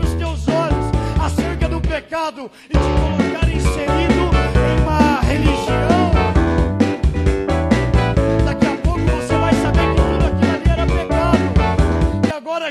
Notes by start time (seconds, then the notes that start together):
0.02 E2, kick, closed hi-hat
0.25 D2, closed hi-hat
0.47 E2 D3 C#4 F#4 A4, snare, closed hi-hat
0.69 A1 D2 D4 F#4 A4, kick, closed hi-hat
0.93 A1 A2 D4 G4 A4, kick, closed hi-hat
1.05 snare
1.16 E2, kick, closed hi-hat
1.28 closed hi-hat
1.38 D2 D4 G4 A4, snare, closed hi-hat
1.61 D2 B2, kick, closed hi-hat
1.84 kick, crash
2.74 D2 D4 F#4 A4 C#5, kick, crash
2.97 kick, closed hi-hat
3.09 F#2
3.19 C#4 F#4 A4, snare, closed hi-hat
3.42 B1, kick, closed hi-hat
3.52 C#2 C#4 F#4 A4, snare
3.65 F#2, kick, closed hi-hat
3.77 muted fingered electric bass stroke
3.86 C#2 F#3 A3 D4 F#4 A4 C#5, closed hi-hat
4.09 C#2 C#4 F#4 A4, snare, closed hi-hat
4.32 C2 F#2 F#3 A3 D4 A4, kick, closed hi-hat
4.55 B1 B2 D#4 F#4 A4 B4, kick, closed hi-hat
4.66 snare
4.78 kick, closed hi-hat
4.89 D#2
4.99 B3 D#4 A4, snare, closed hi-hat
5.22 G1, kick, closed hi-hat
5.33 A1 B3 D#4 A4, snare
5.45 F#2 C#4 A4, kick, closed hi-hat
5.58 muted fingered electric bass stroke
5.67 A1 F#3 A3 D#4 F#4 A4 B4, closed hi-hat
5.90 F#2 F#3 B3 D#4 A4, snare, closed hi-hat
6.13 F2 F#2 F#3 A3 D#4 A4, kick, open hi-hat
6.35 E2 D4 E4 G4 B4, kick, closed hi-hat
6.46 snare
6.58 kick, closed hi-hat
6.71 G2
6.80 D4 G4 B4, snare, closed hi-hat
7.03 D2, kick, closed hi-hat
7.14 E2 D4 G4 B4, snare
7.26 G2, kick, closed hi-hat
7.38 muted fingered electric bass stroke
7.47 E2 G3 B3 D4 E4 G4 B4 C#5, closed hi-hat
7.71 B1 D4 G4 B4, snare, closed hi-hat
7.94 A#1 G2 G3 B3 E4 B4, kick, closed hi-hat
8.16 A1 A2 C#4 E4 A4 C#5, kick, closed hi-hat
8.28 snare
8.39 kick, closed hi-hat
8.51 C#2
8.61 C#4 E4 A4, snare, closed hi-hat
8.84 F#1, kick, closed hi-hat
8.95 G1 C#4 E4 A4, snare
9.07 B2, kick, closed hi-hat
9.19 muted fingered electric bass stroke
9.29 G1 E3 A3 C#4 E4 A4 C#5, closed hi-hat
9.51 A3 C#4 E4 F#4 A4, snare, closed hi-hat
9.64 A1
9.74 D#2 A2 E3 G3 A3 C#4 E4 A4, kick, closed hi-hat
9.96 D2 D4 F4 A4 C#5, kick, closed hi-hat
10.02 F#4
10.20 kick, closed hi-hat
10.32 F#2
10.42 C#4 F#4 A4, snare, closed hi-hat
10.65 B1, kick, closed hi-hat
10.77 C#2 C#4 F#4 A4, snare
10.88 F#2, kick, closed hi-hat
11.09 C#2 F#3 A3 D4 F#4 A4 E5, closed hi-hat
11.22 B1
11.33 F#2 C#4 F#4 A4, snare, closed hi-hat
11.56 F2 F#2 F#3 A3 D4 A4, kick, open hi-hat
11.78 E2 D4 E4 G4 B4, kick, closed hi-hat
11.90 snare
12.01 kick, closed hi-hat
12.13 G2
12.23 D4 G4 B4, snare, closed hi-hat